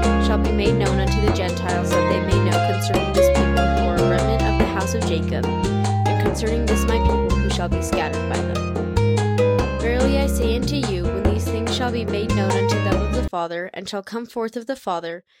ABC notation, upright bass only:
X:1
M:4/4
L:1/8
Q:1/4=144
K:Fm
V:1 name="Upright bass" clef=bass
D,,3 C,,3 F,,2- | F,,3 A,,3 D,,2- | D,,3 C,,3 F,,2- | F,,3 A,,3 D,,2- |
D,,3 C,,2 =E,, F,,2- | F,,3 A,,3 D,,2- | D,,3 C,,2 =E,, F,,2- | F,,3 A,,3 D,,2 |]